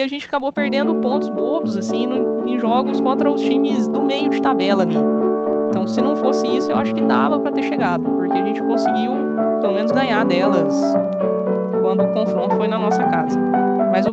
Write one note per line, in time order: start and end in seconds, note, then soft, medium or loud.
0.57 0.83 D2 soft
0.83 1.07 A3 soft
0.83 1.08 D4 soft
0.83 1.08 F#4 soft
1.10 1.34 A3 soft
1.10 1.34 D4 soft
1.10 1.34 F#4 soft
1.36 1.60 A3 soft
1.36 1.60 D4 soft
1.36 1.60 F#4 soft
1.63 1.88 A2 soft
1.88 2.11 A3 soft
1.88 2.12 D4 soft
1.88 2.12 F#4 soft
2.15 2.37 A3 soft
2.15 2.38 D4 soft
2.15 2.38 F#4 soft
2.40 2.63 A3 soft
2.40 2.63 D4 soft
2.40 2.64 F#4 soft
2.66 2.91 D2 soft
2.92 3.14 A3 soft
2.92 3.14 C#4 soft
2.92 3.15 G4 soft
3.18 3.40 A3 soft
3.18 3.40 C#4 soft
3.18 3.40 G4 soft
3.44 3.66 A3 soft
3.44 3.66 C#4 soft
3.44 3.66 G4 soft
3.69 3.92 D2 soft
3.93 4.16 A3 soft
3.93 4.16 C#4 soft
3.93 4.16 G4 soft
4.18 4.41 A3 soft
4.18 4.41 C#4 soft
4.18 4.41 G4 soft
4.44 4.66 A3 soft
4.44 4.66 C#4 soft
4.44 4.67 G4 soft
4.69 4.94 D2 soft
4.95 5.17 A3 soft
4.95 5.18 D4 soft
4.95 5.18 F#4 soft
5.20 5.43 A3 soft
5.20 5.43 D4 soft
5.20 5.43 F#4 soft
5.46 5.69 A3 soft
5.46 5.69 D4 soft
5.46 5.69 F#4 soft
5.71 5.96 A2 soft
5.97 6.20 A3 soft
5.97 6.20 D4 soft
5.97 6.21 F#4 soft
6.22 6.45 A3 soft
6.22 6.46 D4 soft
6.22 6.46 F#4 soft
6.48 6.71 A3 soft
6.48 6.72 D4 soft
6.48 6.72 F#4 soft
6.74 6.99 A2 soft
7.00 7.23 A3 soft
7.00 7.23 C#4 soft
7.00 7.24 G4 soft
7.26 7.49 A3 soft
7.26 7.50 C#4 soft
7.26 7.50 G4 soft
7.52 7.76 A3 soft
7.52 7.76 C#4 soft
7.52 7.76 G4 soft
7.78 8.03 E2 soft
8.04 8.29 A3 soft
8.04 8.29 C#4 soft
8.04 8.29 G4 soft
8.31 8.56 A3 soft
8.31 8.56 C#4 soft
8.31 8.57 G4 soft
8.31 8.72 G5 soft
8.59 8.83 A3 soft
8.59 8.84 C#4 soft
8.59 8.84 G4 soft
8.74 8.86 E5 soft
8.85 9.12 D2 soft
8.85 9.38 F#5 medium
9.13 9.36 A3 soft
9.13 9.37 D4 soft
9.13 9.36 F#4 soft
9.38 9.62 A3 soft
9.38 9.63 D4 soft
9.38 9.63 F#4 soft
9.38 9.64 E5 soft
9.63 9.89 A3 soft
9.63 9.89 D4 soft
9.63 9.89 F#4 soft
9.63 9.90 D5 soft
9.90 10.16 E2 soft
9.90 10.17 C#5 soft
10.16 10.41 G3 soft
10.16 10.41 C#4 soft
10.16 10.41 G4 soft
10.16 10.43 B4 soft
10.43 10.67 G3 soft
10.43 10.67 C#4 soft
10.43 10.67 G4 soft
10.43 10.56 C#5 medium
10.55 10.82 D5 medium
10.69 10.92 G3 soft
10.69 10.93 C#4 soft
10.69 10.93 G4 soft
10.82 10.95 E5 medium
10.94 11.20 F#2 soft
10.94 11.21 D5 medium
11.21 11.45 F#3 soft
11.21 11.45 A3 soft
11.21 11.46 A4 soft
11.21 11.47 C#5 soft
11.47 11.71 F#3 soft
11.47 11.71 A3 soft
11.47 11.71 A4 soft
11.47 11.73 B4 medium
11.73 11.97 F#3 soft
11.73 11.98 A3 soft
11.73 11.99 A4 soft
11.99 12.25 F#2 soft
11.99 12.38 D5 medium
12.26 12.49 F#3 soft
12.26 12.49 A3 soft
12.26 12.49 A4 soft
12.38 12.51 B4 medium
12.50 12.75 F#3 soft
12.50 12.75 A3 soft
12.50 12.75 A4 soft
12.50 12.90 A5 medium
12.77 13.00 F#3 soft
12.77 13.01 A3 soft
12.77 13.01 A4 soft
12.91 13.03 F#5 medium
13.02 13.28 E2 soft
13.02 13.53 G5 medium
13.29 13.52 G3 soft
13.29 13.52 B3 soft
13.29 13.52 G4 soft
13.54 13.78 G3 soft
13.54 13.78 B3 soft
13.54 13.78 G4 soft
13.54 13.80 F#5 medium
13.79 14.03 G3 soft
13.79 14.04 B3 soft
13.79 14.04 G4 soft
13.79 14.05 E5 medium